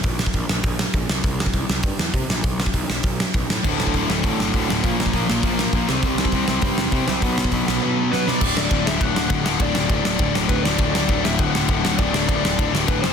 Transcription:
<<
  \new Staff \with { instrumentName = "Lead electric guitar" } { \time 4/4 \key b \phrygian \tempo 4 = 201 r1 | r1 | r1 | r1 |
r1 | r1 | r2. b'8 d''8~ | \key d \major d''8 d''4 e''8 fis''4 fis''4 |
d''4 d''4. r8 b'8 d''8~ | d''8 d''4 e''8 fis''8 fis''8 fis''4 | d''4 d''4. r8 b'8 c''8 | }
  \new Staff \with { instrumentName = "Distorted electric guitar" } { \clef bass \time 4/4 \key b \phrygian r1 | r1 | r1 | <d, a, d>4 <d, a, d>8 <d, a, d>8 <d, a, d>4 <d, a, d>8 <d, a, d>8 |
<bes, f bes>4 <bes, f bes>8 <bes, f bes>8 <bes, f bes>4 <bes, f bes>8 <c g c'>8 | <c g c'>4 <c g c'>8 <c g c'>8 <c g c'>4 <c g c'>8 <c g c'>8 | <b, fis b>4 <b, fis b>8 <b, fis b>8 <b, fis b>4 <b, fis b>8 <b, fis b>8 | \key d \major r1 |
r1 | r1 | r1 | }
  \new Staff \with { instrumentName = "Distorted electric guitar" } { \clef bass \time 4/4 \key b \phrygian r1 | r1 | r1 | <d, a, d>2 <d, a, d>2 |
<bes, f bes>2 <bes, f bes>4. <c g c'>8~ | <c g c'>4. <c g c'>2 r8 | <b, fis b>2 <b, fis b>2 | \key d \major <d, a, d>2.~ <d, a, d>8 <d, a, d>8 |
<d, a, d>2.~ <d, a, d>8 <d, a, d>8 | <d, a, d>2.~ <d, a, d>8 <d, a, d>8 | <d, a, d>2.~ <d, a, d>8 <f, c f>8 | }
  \new Staff \with { instrumentName = "Overdriven electric guitar" } { \clef bass \time 4/4 \key b \phrygian r1 | r1 | r1 | <d, a, d>4 <d, a, d>8 <d, a, d>8 <d, a, d>4 <d, a, d>8 <d, a, d>8 |
<bes, f bes>4 <bes, f bes>8 <bes, f bes>8 <bes, f bes>4 <bes, f bes>8 <c g c'>8 | <c g c'>4 <c g c'>8 <c g c'>8 <c g c'>4 <c g c'>8 <c g c'>8 | <b, fis b>4 <b, fis b>8 <b, fis b>8 <b, fis b>4 <b, fis b>8 <b, fis b>8 | \key d \major <d, a, d>8 <d, a, d>8 <d, a, d>8 <d, a, d>8 <d, a, d>8 <d, a, d>8 <d, a, d>8 <d, a, d>8 |
<d, a, d>8 <d, a, d>8 <d, a, d>8 <d, a, d>8 <d, a, d>8 <d, a, d>8 <d, a, d>8 <d, a, d>8 | <d, a, d>8 <d, a, d>8 <d, a, d>8 <d, a, d>8 <d, a, d>8 <d, a, d>8 <d, a, d>8 <d, a, d>8 | <d, a, d>8 <d, a, d>8 <d, a, d>8 <d, a, d>8 <d, a, d>8 <d, a, d>8 <d, a, d>8 <f, c f>8 | }
  \new Staff \with { instrumentName = "Picked electric bass" } { \clef bass \time 4/4 \key b \phrygian bes,,4 bes,,8 bes,,8 bes,,4 bes,,8 c,8 | c,4 c,8 c,8 g,8 e,8 c8 bes,,8 | b,,4 b,,8 b,,8 b,,4 b,,8 a,8 | d,,4 d,,8 d,,8 a,,8 g,,8 d,8 d,,8 |
bes,,4 bes,,8 bes,,8 bes,,4 bes,,8 c,8 | c,4 c,8 c,8 g,8 e,8 c8 c,8 | b,,4 b,,8 b,,8 r2 | \key d \major d,,8 d,,8 d,,8 d,,8 d,,8 d,,8 d,,8 d,,8 |
d,,8 d,,8 d,,8 d,,8 d,,8 d,,8 d,,8 d,,8 | d,,8 d,,8 d,,8 d,,8 d,,8 d,,8 d,,8 d,,8 | d,,8 d,,8 d,,8 d,,8 d,,8 d,,8 d,,8 f,,8 | }
  \new DrumStaff \with { instrumentName = "Drums" } \drummode { \time 4/4 <hho bd>8 sn16 bd16 <hho bd>8 sn8 <hho bd>8 sn8 <hho bd>8 sn8 | <hho bd>8 sn16 bd16 <hho bd>8 sn8 <hho bd>8 sn8 <hho bd>8 sn8 | <hho bd>8 sn16 bd16 <hho bd>8 sn8 <hho bd>8 sn8 <hho bd>8 sn8 | <cymc bd>8 sn16 bd16 <hho bd>8 sn8 <hho bd>8 sn8 <hho bd>8 sn8 |
<hho bd>8 sn16 bd16 <hho bd>8 sn8 <hho bd>8 sn8 <hho bd>8 sn8 | <hho bd>8 sn16 bd16 <hho bd>8 sn8 <hho bd>8 sn8 <hho bd>8 sn8 | <hho bd>8 sn16 bd16 <hho bd>8 sn8 r4 sn8 sn8 | <cymc bd>8 sn8 <bd cymr>8 sn8 <bd cymr>8 sn8 <bd cymr>8 sn8 |
<bd cymr>8 sn8 <bd cymr>8 sn8 <bd cymr>8 sn8 <bd cymr>8 sn8 | <bd cymr>8 sn8 <bd cymr>8 sn8 <bd cymr>8 sn8 <bd cymr>8 sn8 | <bd cymr>8 sn8 <bd cymr>8 sn8 <bd cymr>8 sn8 <bd cymr>8 sn8 | }
>>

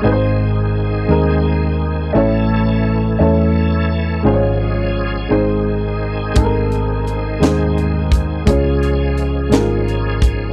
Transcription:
<<
  \new Staff \with { instrumentName = "Upright piano" } { \time 6/8 \key aes \mixolydian \tempo 4. = 57 <aes, aes c' ees' aes' ces'' c''>4. <aes c' ees' aes' bes'>4. | <a, a cis' e' a' cis''>4. <a cis' e' a' cis''>4. | <aes, aes des' f' aes' c'' des''>4. <aes, aes c' ees' aes' c''>4. | <aes c' ees' aes' a' bes'>4. <aes, aes c' ees' aes' c''>4. |
<des aes des' f' aes' des''>4. <aes des' ees' f' aes' bes'>4. | }
  \new Staff \with { instrumentName = "Tonewheel organ" } { \time 6/8 \key aes \mixolydian aes'2. | a'2. | aes'2.~ | aes'2.~ |
aes'2. | }
  \new Staff \with { instrumentName = "Tonewheel organ" } { \clef bass \time 6/8 \key aes \mixolydian << { <ees c'>2. | <e cis'>2. | <f des'>4. <ees c'>4.~ | <ees c'>2. |
<f des'>2. | } \\ { aes2. | a2. | aes2.~ | aes2. |
aes2. | } >> }
  \new Staff \with { instrumentName = "Fingered electric bass" } { \clef bass \time 6/8 \key aes \mixolydian aes,,4. ees,4. | a,,4. e,4. | aes,,4. aes,,4. | aes,,4. ees,4. |
des,4. aes,,4. | }
  \new DrumStaff \with { instrumentName = "Drums" } \drummode { \time 6/8 r4. r4. | r4. r4. | r4. r4. | <hh bd>8 hh8 hh8 <hh sn>8 hh8 <hh bd>8 |
<hh bd>8 hh8 hh8 <hh sn>8 hh8 <hh bd>8 | }
>>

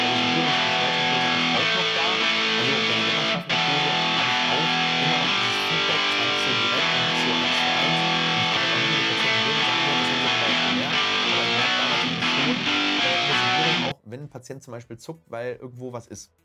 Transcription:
\new Staff \with { instrumentName = "Distorted electric guitar" } { \clef bass \time 4/4 \key a \major \tempo 4 = 138 <e, b, e>4 <e, b, e>2~ <e, b, e>8 <a, e a>8~ | <a, e a>4 <a, e a>2~ <a, e a>8 r8 | <e, b, e>4. <e, b, e>2~ <e, b, e>8 | <g, d g>4. <g, d g>2 <e, b, e>8~ |
<e, b, e>4 <e, b, e>2~ <e, b, e>8 <a, e a>8~ | <a, e a>4 <a, e a>4 <e, b, e>4. <e, b, e>8 | <e, b, e>8 <e, b,>8 <g, d g>8. <ais, f ais>8. <b, fis b>8. <ais, f>16 <e, b,>8 | <e, b, e>8 <e, b,>8 <g, d g>8. <ais, f ais>8. <b, fis b>8. <ais, f>16 <e, b,>8 | }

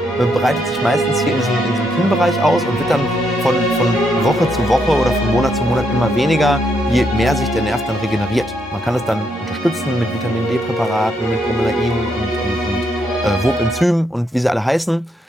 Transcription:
<<
  \new Staff \with { instrumentName = "Violin section" } { \time 3/4 \key fis \major \tempo 4 = 66 ces''8 dis''8 f''8 dis''8 cis''8 ces''8 | ais'8 cis''4. b'8 dis''8 | cis''4 cis''8 fis''8 eis''8 dis''8 | r4 dis''4 cis''4 |
b'4 dis''4 gis''8 fis''8 | }
  \new Staff \with { instrumentName = "Violin section" } { \time 3/4 \key fis \major << { f''2. | fis''2 gis''4~ | gis''2.~ | gis''4 fis''2~ |
fis''2. | } \\ { ces''2. | cis''2 dis''4 | cis''2.~ | cis''2. |
b'2. | } >> }
  \new Staff \with { instrumentName = "Cello section" } { \time 3/4 \key fis \major aes'4. fis'8 f'4 | fis'4. gis'16 eis'16 fis'4 | cis'2~ cis'8 r8 | dis'4 cis'4 ais'4 |
gis'8. eis'16 fis'4 dis''4 | }
  \new Staff \with { instrumentName = "Viola section" } { \time 3/4 \key fis \major << { ces''2. | fis'2 dis'4 | fis'2 eis'4 | fis'2.~ |
fis'2. | } \\ { ces'2.~ | ces'4 ais4 gis4~ | gis2. | ais2. |
b2. | } >> }
  \new Staff \with { instrumentName = "Double bass section" } { \clef bass \time 3/4 \key fis \major aes,,2. | ais,,2 b,,4 | cis,2. | fis,2. |
dis,2. | }
>>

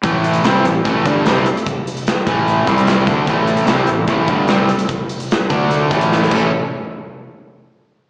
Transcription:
<<
  \new Staff \with { instrumentName = "Overdriven electric guitar" } { \clef bass \time 4/4 \key d \major \tempo 4 = 148 <a, e a>4 <c g c'>8 <a, e>8 <a, e a>8 <g, d g>8 <c g c'>8 r8 | r4. <a, e a>4 <c g c'>4 <d a d'>8 | <a, e a>4 <c g c'>8 <a, e>8 <a, e a>8 <g, d g>8 <c g c'>8 r8 | r4. <d a d'>4 <a, e a>4 <a, e a cis' a'>8 |
r1 | }
  \new Staff \with { instrumentName = "Fingered electric bass" } { \clef bass \time 4/4 \key d \major a,,4 c,8 a,,8 a,,8 g,,8 c,8 r8 | r4. a,,4 c,4 d,8 | a,,4 c,8 a,,8 a,,8 g,,8 c,8 r8 | r4. d,4 a,,4 a,,8 |
r1 | }
  \new DrumStaff \with { instrumentName = "Drums" } \drummode { \time 4/4 <hh bd>8 hh16 hh16 <hh sn>8 hh8 <hh bd>8 <hh bd>8 <hh sn>8 hh16 hh16 | <hh bd>8 hh16 hh16 <hh sn>8 <hh bd>8 hh8 <hh bd>16 hh16 <hh sn>8 <hh bd>8 | <hh bd>8 hh16 hh16 <hh sn>8 hh8 <hh bd>8 <hh bd>8 <hh sn>8 <hh sn>16 hh16 | <hh bd>8 hh16 hh16 <hh sn>8 <hh bd>8 hh8 <hh bd>16 hh16 sn16 sn16 <cymc bd>8 |
r4 r4 r4 r4 | }
>>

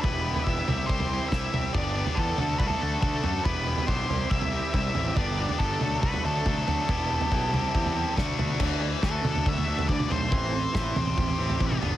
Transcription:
<<
  \new Staff \with { instrumentName = "Lead electric guitar" } { \time 4/4 \key d \mixolydian \tempo 4 = 140 b'4 e''4 c''4 e''4 | d''4 a'4 b'16 a'8. a'4 | b'4 c''4 e''4 e''4 | d''4 a'4 b'8 a'4.~ |
a'2. r4 | r4 a'4 e''4 d''8 c''8~ | c''2.~ c''8 r8 | }
  \new Staff \with { instrumentName = "Distorted electric guitar" } { \time 4/4 \key d \mixolydian <g b e' g'>8 <g b e' g'>8 <g b e' g'>8 <g c' e' g'>8 <g c' e' g'>8 <g c' e' g'>8 <g c' e' g'>8 <g c' e' g'>8 | <b d' g'>8 <b d' g'>8 <b d' g'>8 <a d' fis'>8 <a d' fis'>8 <a d' fis'>8 <a d' fis'>8 <a d' fis'>8 | <b e' g'>8 <b e' g'>8 <b e' g'>8 <e c' e' g'>8 <e c' e' g'>8 <e c' e' g'>8 <e c' e' g'>8 <e c' e' g'>8 | <b d' g'>8 <b d' g'>8 <b d' g'>8 <a d' fis'>8 <a d' fis'>8 <a d' fis'>8 <a d' fis'>8 <a d' fis'>8 |
<b e' g'>8 <b e' g'>8 <b e' g'>8 <e c' e' g'>8 <e c' e' g'>8 <e c' e' g'>8 <a d' fis'>8 <a d' fis'>8 | e4 e8 d'8 fis'8 d'8 e8 a8 | e4 e8 c'8 g'8 c'8 e8 b8 | }
  \new Staff \with { instrumentName = "Overdriven electric guitar" } { \time 4/4 \key d \mixolydian <g b e' g'>8 <g b e' g'>8 <g b e' g'>8 <c' e' g'>8 <c' e' g'>8 <c' e' g'>8 <c' e' g'>8 <c' e' g'>8 | <b d' g'>8 <b d' g'>8 <b d' g'>8 <a d' fis'>8 <a d' fis'>8 <a d' fis'>8 <a d' fis'>8 <a d' fis'>8 | <g b e' g'>8 <g b e' g'>8 <g b e' g'>8 <g c' e' g'>8 <g c' e' g'>8 <g c' e' g'>8 <g c' e' g'>8 <g c' e' g'>8 | <b d' g'>8 <b d' g'>8 <b d' g'>8 <fis a d' a'>8 <fis a d' a'>8 <fis a d' a'>8 <fis a d' a'>8 <fis a d' a'>8 |
<g b e' g'>8 <g b e' g'>8 <g b e' g'>8 <g c' e' g'>8 <g c' e' g'>8 <g c' e' g'>8 <a d' fis'>8 <a d' fis'>8 | <a d' fis'>8 <a d'>8 <a d' fis'>8 <a d'>8 <a d'>8 <a d' fis'>8 <a d'>8 <a d'>8 | <e c' e'>8 <e c'>8 <e c' e'>8 <e c'>8 <e c'>8 <e c' e'>8 <e c'>8 <g b d'>8 | }
  \new Staff \with { instrumentName = "Picked electric bass" } { \clef bass \time 4/4 \key d \mixolydian e,,4 e,,8 c,8 c,4 c,8 c,8 | g,,4 e,8 d,8 c,8 d,8 d,8 fis,8 | e,,4 b,,8 c,8 c,4 c,8 a,,8 | g,,4 g,,8 d,8 c,8 d,8 d,8 d,8 |
e,,4 b,,8 c,8 e,4 d,8 d,8 | d,4 d,8 d,8 d,8 d,8 d,8 b,,8 | a,,4 a,,8 a,,8 a,,8 a,,8 a,,8 g,,8 | }
  \new DrumStaff \with { instrumentName = "Drums" } \drummode { \time 4/4 <bd tomfh>8. tomfh16 bd8 <tomfh toml>8 bd16 tomfh8. <bd sn toml>8 <tomfh toml>8 | <bd tomfh>8. tomfh16 bd8 <tomfh toml>8 bd16 tomfh8. <bd toml>8 tomfh8 | <bd tomfh>8. tomfh16 bd8 tomfh8 bd16 tomfh8. <bd toml>8 tomfh8 | <bd tomfh>8. tomfh16 bd8 <tomfh toml>8 bd16 tomfh8. <bd toml>8 tomfh8 |
<bd tomfh>8. tomfh16 bd8 <tomfh toml>8 bd16 tomfh8. <bd sn toml>8 <tomfh toml>8 | <cymc bd tomfh>4 <bd sn>8 <tomfh toml>16 tomfh16 <bd tomfh>16 tomfh8 tomfh16 bd16 toml16 tomfh8 | <bd tomfh>4 <bd sn>8 <tomfh toml>16 tomfh16 <bd tomfh>16 tomfh8 tomfh16 bd16 toml16 tomfh8 | }
>>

